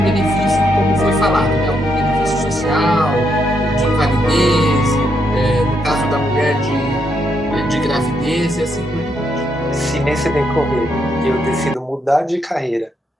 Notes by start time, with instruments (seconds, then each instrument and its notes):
Already playing: double bass section G1, harp G2 A#3 A#4, trombone section D#3 A#3, french horn section G#3, viola section A#3 G4, cello section D#4, violin section A#4 E5, flute G#5
0.16 viola section G3 D#4, french horn section G3, violin section G4 D#5, harp D#5, flute G5
0.38 viola section A#3 G4, violin section A#4
0.45 harp A#4
0.59 viola section G3 D#4, violin section G4
0.72 harp D#4
0.79 viola section A#3 G4, violin section A#4
0.98 harp G2, french horn section D#3, viola section G3 D#4, bassoon A#3, clarinet D#4, cello section G4, violin section G4 A#4, oboe D#5, flute D#5
1.20 viola section A#3 G4, violin section A#4
1.27 harp A#3
1.40 viola section G3 D#4, violin section G4, cello section B4
1.55 harp A#4
1.61 viola section A#3 G4, violin section A#4
1.81 french horn section G3, viola section G3 D#4, violin section G4 D#5, cello section A#4, harp D#5, flute G5
2.01 viola section A#3 G4, violin section A#4
2.11 harp A#4
2.21 viola section G3 D#4, violin section G4
2.37 harp D#4
2.42 viola section A#3 G4, violin section A#4
2.61 double bass section G#1, harp G#2, viola section D#3 G#3, trombone section D#3 B3, french horn section G#3, bassoon B3, clarinet D#4, cello section G#4, violin section B4 D#5, oboe D#5, flute G#5
2.83 viola section G#3
2.92 harp B3
3.02 viola section B3, cello section B4
3.18 harp G#4
3.23 viola section D#4
3.42 viola section B3, harp D#5
3.62 viola section G#3
3.72 harp B4
3.83 viola section D#3, french horn section D#4, violin section B5, flute D#6
3.97 harp G#4
4.02 viola section G#3, french horn section B3, violin section G#5
4.07 flute B5
4.23 harp D#3, viola section B3, bassoon B3, french horn section C#4, clarinet D#4, cello section A#4, oboe D#5, violin section A#5, flute C#6
4.43 viola section D#4
4.52 harp B3
4.63 viola section B3, cello section G#4
4.79 harp G#4
4.84 viola section G#3
5.05 viola section D#3, french horn section B3, cello section D#4, harp D#5, violin section G#5, flute B5
5.25 viola section G#3
5.32 harp B4
5.45 viola section B3
5.59 harp G#4
5.66 viola section D#4
5.85 harp G#2, trombone section E3 C#4, viola section E3, bassoon G#3, french horn section A#3, cello section E4, clarinet E4, violin section C#5 F#5, oboe C#5, flute A#5
6.08 viola section G#3
6.13 harp C#4
6.27 viola section C#4, cello section F#4
6.40 harp G#4
6.49 viola section E4
6.68 french horn section B3, viola section C#4, cello section E4, harp E5, violin section G#5, flute B5
6.88 viola section G#3, french horn section A#3, violin section F#5, flute A#5
6.95 harp C#5
7.08 viola section E3, french horn section G#3, violin section E5, flute G#5
7.22 harp G#4
7.29 viola section G#3
7.49 double bass section G#1, harp G#2, trombone section D#3 B3, viola section D#3 G#3, bassoon G#3, french horn section B3, cello section D#4, clarinet D#4, violin section B4 G#5, oboe B4, flute B5
7.72 viola section G#3
7.78 harp B3
7.92 viola section B3, cello section F#4
8.06 harp G#4
8.11 viola section D#4
8.33 viola section B3, cello section G#4, harp D#5
8.52 viola section G#3
8.60 harp B4
8.73 viola section D#3, cello section F#4
8.87 harp G#4
8.94 viola section G#3
9.14 double bass section C#2, harp C#3, trombone section E3, french horn section E3, viola section G#3, bassoon G#3, cello section E4, clarinet E4, oboe B4, violin section C#5, flute E5
9.36 viola section B3
9.44 harp B3
9.59 viola section C#4, cello section F#4
9.74 harp G#4
9.83 viola section E4
10.03 bassoon G#3, french horn section B3, viola section C#4, clarinet E4, cello section G#4, oboe B4, harp E5, violin section G#5, flute B5
10.26 viola section B3
10.34 harp B4
10.46 viola section G#3
10.62 harp G#4
10.69 viola section B3
10.87 double bass section D#2, harp D#3, viola section G3, bassoon G3, french horn section A#3, trombone section C#4, clarinet E4, cello section G4, violin section C#5 G5, oboe C#5, flute A#5
11.11 viola section A#3
11.19 harp C#4
11.32 viola section C#4, cello section G#4
11.46 harp G4
11.55 viola section D#4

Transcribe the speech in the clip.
benefício, como foi falado, né? algum benefício social, eh, de invalidez, é, no caso da mulher de, eh, de gravidez e assim por diante. Se nesse decorrer eu decido mudar de carreira,